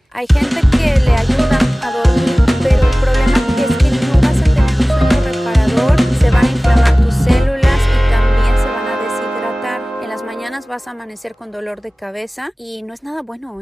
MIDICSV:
0, 0, Header, 1, 6, 480
1, 0, Start_track
1, 0, Key_signature, -4, "minor"
1, 0, Tempo, 437956
1, 322, Time_signature, 4, 2, 24, 8
1, 13583, End_track
2, 0, Start_track
2, 0, Title_t, "Synth pluck"
2, 0, Program_c, 0, 84
2, 1518, Note_on_c, 0, 75, 87
2, 1603, Note_off_c, 0, 75, 0
2, 1655, Note_on_c, 0, 75, 74
2, 1724, Note_off_c, 0, 75, 0
2, 2004, Note_on_c, 0, 80, 90
2, 2372, Note_off_c, 0, 80, 0
2, 5368, Note_on_c, 0, 75, 91
2, 5447, Note_off_c, 0, 75, 0
2, 5495, Note_on_c, 0, 75, 76
2, 5564, Note_off_c, 0, 75, 0
2, 6321, Note_on_c, 0, 75, 89
2, 6536, Note_off_c, 0, 75, 0
2, 7278, Note_on_c, 0, 77, 88
2, 7362, Note_off_c, 0, 77, 0
2, 7415, Note_on_c, 0, 77, 81
2, 7484, Note_off_c, 0, 77, 0
2, 13583, End_track
3, 0, Start_track
3, 0, Title_t, "Horn section"
3, 0, Program_c, 1, 61
3, 1169, Note_on_c, 1, 63, 62
3, 1169, Note_on_c, 1, 65, 62
3, 1170, Note_on_c, 1, 56, 69
3, 1170, Note_on_c, 1, 60, 68
3, 1170, Note_on_c, 1, 72, 74
3, 1277, Note_off_c, 1, 63, 0
3, 1277, Note_off_c, 1, 65, 0
3, 1278, Note_off_c, 1, 56, 0
3, 1278, Note_off_c, 1, 60, 0
3, 1278, Note_off_c, 1, 72, 0
3, 3086, Note_on_c, 1, 65, 85
3, 3087, Note_on_c, 1, 56, 89
3, 3087, Note_on_c, 1, 60, 93
3, 3087, Note_on_c, 1, 63, 84
3, 3087, Note_on_c, 1, 72, 101
3, 3270, Note_off_c, 1, 65, 0
3, 3271, Note_off_c, 1, 56, 0
3, 3271, Note_off_c, 1, 60, 0
3, 3271, Note_off_c, 1, 63, 0
3, 3271, Note_off_c, 1, 72, 0
3, 3441, Note_on_c, 1, 63, 70
3, 3442, Note_on_c, 1, 56, 77
3, 3442, Note_on_c, 1, 65, 69
3, 3444, Note_on_c, 1, 60, 81
3, 3444, Note_on_c, 1, 72, 88
3, 3566, Note_off_c, 1, 63, 0
3, 3567, Note_off_c, 1, 56, 0
3, 3567, Note_off_c, 1, 65, 0
3, 3568, Note_off_c, 1, 60, 0
3, 3568, Note_off_c, 1, 72, 0
3, 5011, Note_on_c, 1, 58, 72
3, 5011, Note_on_c, 1, 65, 66
3, 5012, Note_on_c, 1, 60, 74
3, 5012, Note_on_c, 1, 72, 81
3, 5013, Note_on_c, 1, 67, 67
3, 5119, Note_off_c, 1, 58, 0
3, 5119, Note_off_c, 1, 60, 0
3, 5119, Note_off_c, 1, 65, 0
3, 5119, Note_off_c, 1, 72, 0
3, 5120, Note_off_c, 1, 67, 0
3, 6929, Note_on_c, 1, 65, 88
3, 6931, Note_on_c, 1, 67, 86
3, 6932, Note_on_c, 1, 58, 98
3, 6932, Note_on_c, 1, 60, 96
3, 6932, Note_on_c, 1, 72, 104
3, 7112, Note_off_c, 1, 65, 0
3, 7113, Note_off_c, 1, 67, 0
3, 7114, Note_off_c, 1, 58, 0
3, 7114, Note_off_c, 1, 60, 0
3, 7114, Note_off_c, 1, 72, 0
3, 7280, Note_on_c, 1, 58, 79
3, 7281, Note_on_c, 1, 60, 79
3, 7281, Note_on_c, 1, 72, 86
3, 7282, Note_on_c, 1, 65, 72
3, 7283, Note_on_c, 1, 67, 76
3, 7406, Note_off_c, 1, 58, 0
3, 7406, Note_off_c, 1, 60, 0
3, 7406, Note_off_c, 1, 72, 0
3, 7407, Note_off_c, 1, 65, 0
3, 7407, Note_off_c, 1, 67, 0
3, 8000, Note_on_c, 1, 56, 82
3, 8001, Note_on_c, 1, 60, 84
3, 8001, Note_on_c, 1, 63, 78
3, 8001, Note_on_c, 1, 65, 76
3, 8001, Note_on_c, 1, 72, 91
3, 8141, Note_off_c, 1, 56, 0
3, 8142, Note_off_c, 1, 60, 0
3, 8142, Note_off_c, 1, 63, 0
3, 8142, Note_off_c, 1, 65, 0
3, 8142, Note_off_c, 1, 72, 0
3, 8370, Note_on_c, 1, 56, 92
3, 8371, Note_on_c, 1, 60, 94
3, 8371, Note_on_c, 1, 63, 85
3, 8371, Note_on_c, 1, 65, 87
3, 8371, Note_on_c, 1, 72, 102
3, 11708, Note_off_c, 1, 56, 0
3, 11708, Note_off_c, 1, 60, 0
3, 11708, Note_off_c, 1, 63, 0
3, 11708, Note_off_c, 1, 72, 0
3, 11709, Note_off_c, 1, 65, 0
3, 13583, End_track
4, 0, Start_track
4, 0, Title_t, "Tonewheel organ"
4, 0, Program_c, 2, 16
4, 2242, Note_on_c, 2, 53, 80
4, 2466, Note_off_c, 2, 53, 0
4, 2479, Note_on_c, 2, 53, 70
4, 2597, Note_off_c, 2, 53, 0
4, 2609, Note_on_c, 2, 58, 86
4, 2685, Note_off_c, 2, 58, 0
4, 2719, Note_on_c, 2, 58, 77
4, 2836, Note_off_c, 2, 58, 0
4, 2847, Note_on_c, 2, 53, 68
4, 2924, Note_off_c, 2, 53, 0
4, 2960, Note_on_c, 2, 56, 71
4, 3048, Note_off_c, 2, 56, 0
4, 3571, Note_on_c, 2, 65, 73
4, 3671, Note_off_c, 2, 65, 0
4, 3680, Note_on_c, 2, 58, 80
4, 4150, Note_off_c, 2, 58, 0
4, 4160, Note_on_c, 2, 48, 80
4, 4390, Note_off_c, 2, 48, 0
4, 4403, Note_on_c, 2, 48, 75
4, 4518, Note_off_c, 2, 48, 0
4, 4531, Note_on_c, 2, 53, 92
4, 4606, Note_off_c, 2, 53, 0
4, 4643, Note_on_c, 2, 53, 78
4, 4759, Note_off_c, 2, 53, 0
4, 4771, Note_on_c, 2, 48, 74
4, 4846, Note_off_c, 2, 48, 0
4, 4879, Note_on_c, 2, 51, 72
4, 4967, Note_off_c, 2, 51, 0
4, 5488, Note_on_c, 2, 60, 73
4, 5589, Note_off_c, 2, 60, 0
4, 5600, Note_on_c, 2, 53, 77
4, 6070, Note_off_c, 2, 53, 0
4, 6081, Note_on_c, 2, 48, 81
4, 6307, Note_off_c, 2, 48, 0
4, 6320, Note_on_c, 2, 48, 75
4, 6437, Note_off_c, 2, 48, 0
4, 6448, Note_on_c, 2, 53, 96
4, 6524, Note_off_c, 2, 53, 0
4, 6562, Note_on_c, 2, 53, 79
4, 6678, Note_off_c, 2, 53, 0
4, 6689, Note_on_c, 2, 48, 74
4, 6765, Note_off_c, 2, 48, 0
4, 6799, Note_on_c, 2, 51, 72
4, 6888, Note_off_c, 2, 51, 0
4, 7412, Note_on_c, 2, 51, 74
4, 7486, Note_off_c, 2, 51, 0
4, 7521, Note_on_c, 2, 51, 80
4, 7608, Note_off_c, 2, 51, 0
4, 7652, Note_on_c, 2, 46, 73
4, 7726, Note_off_c, 2, 46, 0
4, 8004, Note_on_c, 2, 53, 91
4, 8144, Note_off_c, 2, 53, 0
4, 8372, Note_on_c, 2, 53, 83
4, 8499, Note_off_c, 2, 53, 0
4, 13583, End_track
5, 0, Start_track
5, 0, Title_t, "Upright bass"
5, 0, Program_c, 3, 32
5, 688, Note_on_c, 3, 29, 85
5, 997, Note_off_c, 3, 29, 0
5, 1046, Note_on_c, 3, 29, 78
5, 1721, Note_off_c, 3, 29, 0
5, 1761, Note_on_c, 3, 36, 81
5, 1859, Note_off_c, 3, 36, 0
5, 2606, Note_on_c, 3, 29, 88
5, 2916, Note_off_c, 3, 29, 0
5, 2963, Note_on_c, 3, 29, 77
5, 3639, Note_off_c, 3, 29, 0
5, 4535, Note_on_c, 3, 36, 93
5, 4841, Note_off_c, 3, 36, 0
5, 4886, Note_on_c, 3, 36, 80
5, 5560, Note_off_c, 3, 36, 0
5, 5601, Note_on_c, 3, 31, 86
5, 5699, Note_off_c, 3, 31, 0
5, 6451, Note_on_c, 3, 36, 97
5, 6759, Note_off_c, 3, 36, 0
5, 6803, Note_on_c, 3, 36, 80
5, 7036, Note_off_c, 3, 36, 0
5, 7042, Note_on_c, 3, 36, 79
5, 7228, Note_off_c, 3, 36, 0
5, 7279, Note_on_c, 3, 36, 94
5, 7717, Note_off_c, 3, 36, 0
5, 7764, Note_on_c, 3, 36, 92
5, 7948, Note_off_c, 3, 36, 0
5, 7993, Note_on_c, 3, 29, 93
5, 8138, Note_off_c, 3, 29, 0
5, 8361, Note_on_c, 3, 29, 93
5, 9393, Note_off_c, 3, 29, 0
5, 13583, End_track
6, 0, Start_track
6, 0, Title_t, "Drums"
6, 322, Note_on_c, 9, 51, 79
6, 329, Note_on_c, 9, 36, 105
6, 432, Note_off_c, 9, 51, 0
6, 438, Note_off_c, 9, 36, 0
6, 452, Note_on_c, 9, 38, 53
6, 558, Note_on_c, 9, 51, 64
6, 561, Note_off_c, 9, 38, 0
6, 561, Note_on_c, 9, 38, 34
6, 668, Note_off_c, 9, 51, 0
6, 671, Note_off_c, 9, 38, 0
6, 690, Note_on_c, 9, 36, 81
6, 798, Note_on_c, 9, 39, 93
6, 798, Note_on_c, 9, 51, 71
6, 799, Note_off_c, 9, 36, 0
6, 803, Note_on_c, 9, 38, 101
6, 907, Note_off_c, 9, 51, 0
6, 908, Note_off_c, 9, 39, 0
6, 913, Note_off_c, 9, 38, 0
6, 923, Note_on_c, 9, 63, 54
6, 934, Note_on_c, 9, 38, 46
6, 1033, Note_off_c, 9, 63, 0
6, 1043, Note_off_c, 9, 38, 0
6, 1047, Note_on_c, 9, 36, 79
6, 1050, Note_on_c, 9, 51, 65
6, 1156, Note_off_c, 9, 36, 0
6, 1159, Note_off_c, 9, 51, 0
6, 1169, Note_on_c, 9, 63, 58
6, 1177, Note_on_c, 9, 36, 86
6, 1279, Note_off_c, 9, 63, 0
6, 1285, Note_on_c, 9, 51, 76
6, 1287, Note_off_c, 9, 36, 0
6, 1394, Note_off_c, 9, 51, 0
6, 1413, Note_on_c, 9, 38, 46
6, 1521, Note_off_c, 9, 38, 0
6, 1521, Note_on_c, 9, 38, 46
6, 1525, Note_on_c, 9, 51, 58
6, 1631, Note_off_c, 9, 38, 0
6, 1635, Note_off_c, 9, 51, 0
6, 1655, Note_on_c, 9, 64, 89
6, 1657, Note_on_c, 9, 38, 51
6, 1761, Note_on_c, 9, 39, 101
6, 1764, Note_off_c, 9, 64, 0
6, 1764, Note_on_c, 9, 51, 80
6, 1766, Note_off_c, 9, 38, 0
6, 1766, Note_on_c, 9, 38, 104
6, 1870, Note_off_c, 9, 39, 0
6, 1873, Note_off_c, 9, 51, 0
6, 1875, Note_off_c, 9, 38, 0
6, 1893, Note_on_c, 9, 51, 39
6, 1993, Note_off_c, 9, 51, 0
6, 1993, Note_on_c, 9, 51, 56
6, 2103, Note_off_c, 9, 51, 0
6, 2242, Note_on_c, 9, 51, 85
6, 2243, Note_on_c, 9, 36, 98
6, 2351, Note_off_c, 9, 51, 0
6, 2353, Note_off_c, 9, 36, 0
6, 2364, Note_on_c, 9, 38, 42
6, 2375, Note_on_c, 9, 64, 80
6, 2473, Note_off_c, 9, 38, 0
6, 2477, Note_on_c, 9, 38, 42
6, 2485, Note_off_c, 9, 64, 0
6, 2488, Note_on_c, 9, 51, 64
6, 2586, Note_off_c, 9, 38, 0
6, 2597, Note_off_c, 9, 51, 0
6, 2607, Note_on_c, 9, 36, 97
6, 2715, Note_on_c, 9, 38, 102
6, 2717, Note_off_c, 9, 36, 0
6, 2722, Note_on_c, 9, 39, 101
6, 2722, Note_on_c, 9, 51, 86
6, 2825, Note_off_c, 9, 38, 0
6, 2831, Note_off_c, 9, 39, 0
6, 2832, Note_off_c, 9, 51, 0
6, 2851, Note_on_c, 9, 38, 49
6, 2961, Note_off_c, 9, 38, 0
6, 2962, Note_on_c, 9, 36, 84
6, 2964, Note_on_c, 9, 51, 61
6, 3071, Note_off_c, 9, 36, 0
6, 3073, Note_off_c, 9, 51, 0
6, 3090, Note_on_c, 9, 36, 95
6, 3200, Note_off_c, 9, 36, 0
6, 3204, Note_on_c, 9, 51, 87
6, 3314, Note_off_c, 9, 51, 0
6, 3444, Note_on_c, 9, 51, 67
6, 3553, Note_off_c, 9, 51, 0
6, 3577, Note_on_c, 9, 38, 47
6, 3681, Note_on_c, 9, 39, 104
6, 3682, Note_off_c, 9, 38, 0
6, 3682, Note_on_c, 9, 38, 100
6, 3689, Note_on_c, 9, 51, 80
6, 3790, Note_off_c, 9, 39, 0
6, 3792, Note_off_c, 9, 38, 0
6, 3799, Note_off_c, 9, 51, 0
6, 3808, Note_on_c, 9, 38, 47
6, 3813, Note_on_c, 9, 63, 77
6, 3817, Note_on_c, 9, 64, 75
6, 3917, Note_on_c, 9, 51, 63
6, 3918, Note_off_c, 9, 38, 0
6, 3921, Note_on_c, 9, 38, 44
6, 3923, Note_off_c, 9, 63, 0
6, 3926, Note_off_c, 9, 64, 0
6, 4026, Note_off_c, 9, 51, 0
6, 4030, Note_off_c, 9, 38, 0
6, 4047, Note_on_c, 9, 38, 37
6, 4049, Note_on_c, 9, 64, 78
6, 4156, Note_off_c, 9, 38, 0
6, 4158, Note_off_c, 9, 64, 0
6, 4162, Note_on_c, 9, 51, 93
6, 4167, Note_on_c, 9, 36, 110
6, 4271, Note_off_c, 9, 51, 0
6, 4277, Note_off_c, 9, 36, 0
6, 4294, Note_on_c, 9, 38, 47
6, 4404, Note_off_c, 9, 38, 0
6, 4404, Note_on_c, 9, 51, 64
6, 4405, Note_on_c, 9, 38, 37
6, 4513, Note_off_c, 9, 51, 0
6, 4515, Note_off_c, 9, 38, 0
6, 4535, Note_on_c, 9, 36, 96
6, 4633, Note_on_c, 9, 38, 112
6, 4641, Note_on_c, 9, 39, 103
6, 4642, Note_on_c, 9, 51, 76
6, 4644, Note_off_c, 9, 36, 0
6, 4742, Note_off_c, 9, 38, 0
6, 4750, Note_off_c, 9, 39, 0
6, 4752, Note_off_c, 9, 51, 0
6, 4768, Note_on_c, 9, 38, 51
6, 4776, Note_on_c, 9, 63, 56
6, 4877, Note_off_c, 9, 38, 0
6, 4879, Note_on_c, 9, 51, 64
6, 4886, Note_off_c, 9, 63, 0
6, 4887, Note_on_c, 9, 36, 95
6, 4989, Note_off_c, 9, 51, 0
6, 4996, Note_off_c, 9, 36, 0
6, 5016, Note_on_c, 9, 36, 95
6, 5021, Note_on_c, 9, 63, 57
6, 5125, Note_off_c, 9, 36, 0
6, 5129, Note_on_c, 9, 51, 84
6, 5130, Note_off_c, 9, 63, 0
6, 5239, Note_off_c, 9, 51, 0
6, 5255, Note_on_c, 9, 38, 53
6, 5364, Note_off_c, 9, 38, 0
6, 5492, Note_on_c, 9, 64, 88
6, 5599, Note_on_c, 9, 51, 80
6, 5600, Note_on_c, 9, 38, 102
6, 5601, Note_on_c, 9, 39, 107
6, 5602, Note_off_c, 9, 64, 0
6, 5709, Note_off_c, 9, 51, 0
6, 5710, Note_off_c, 9, 38, 0
6, 5710, Note_off_c, 9, 39, 0
6, 5736, Note_on_c, 9, 51, 43
6, 5844, Note_off_c, 9, 51, 0
6, 5844, Note_on_c, 9, 51, 67
6, 5953, Note_off_c, 9, 51, 0
6, 6079, Note_on_c, 9, 51, 80
6, 6084, Note_on_c, 9, 36, 115
6, 6188, Note_off_c, 9, 51, 0
6, 6193, Note_off_c, 9, 36, 0
6, 6208, Note_on_c, 9, 64, 72
6, 6211, Note_on_c, 9, 38, 54
6, 6317, Note_off_c, 9, 64, 0
6, 6320, Note_off_c, 9, 38, 0
6, 6320, Note_on_c, 9, 38, 46
6, 6325, Note_on_c, 9, 51, 70
6, 6430, Note_off_c, 9, 38, 0
6, 6435, Note_off_c, 9, 51, 0
6, 6452, Note_on_c, 9, 36, 99
6, 6559, Note_on_c, 9, 39, 103
6, 6559, Note_on_c, 9, 51, 87
6, 6561, Note_off_c, 9, 36, 0
6, 6562, Note_on_c, 9, 38, 114
6, 6669, Note_off_c, 9, 39, 0
6, 6669, Note_off_c, 9, 51, 0
6, 6671, Note_off_c, 9, 38, 0
6, 6693, Note_on_c, 9, 38, 49
6, 6802, Note_off_c, 9, 38, 0
6, 6802, Note_on_c, 9, 36, 87
6, 6802, Note_on_c, 9, 51, 60
6, 6911, Note_off_c, 9, 51, 0
6, 6912, Note_off_c, 9, 36, 0
6, 6929, Note_on_c, 9, 36, 99
6, 7039, Note_off_c, 9, 36, 0
6, 7039, Note_on_c, 9, 38, 106
6, 7043, Note_on_c, 9, 51, 79
6, 7149, Note_off_c, 9, 38, 0
6, 7152, Note_off_c, 9, 51, 0
6, 7170, Note_on_c, 9, 38, 46
6, 7278, Note_on_c, 9, 51, 66
6, 7280, Note_off_c, 9, 38, 0
6, 7388, Note_off_c, 9, 51, 0
6, 7400, Note_on_c, 9, 38, 46
6, 7510, Note_off_c, 9, 38, 0
6, 7519, Note_on_c, 9, 39, 108
6, 7629, Note_off_c, 9, 39, 0
6, 7648, Note_on_c, 9, 64, 73
6, 7651, Note_on_c, 9, 63, 88
6, 7758, Note_off_c, 9, 64, 0
6, 7761, Note_off_c, 9, 63, 0
6, 7890, Note_on_c, 9, 64, 80
6, 7992, Note_on_c, 9, 36, 109
6, 7997, Note_on_c, 9, 38, 89
6, 8000, Note_off_c, 9, 64, 0
6, 8102, Note_off_c, 9, 36, 0
6, 8107, Note_off_c, 9, 38, 0
6, 8361, Note_on_c, 9, 36, 112
6, 8364, Note_on_c, 9, 49, 94
6, 8470, Note_off_c, 9, 36, 0
6, 8474, Note_off_c, 9, 49, 0
6, 13583, End_track
0, 0, End_of_file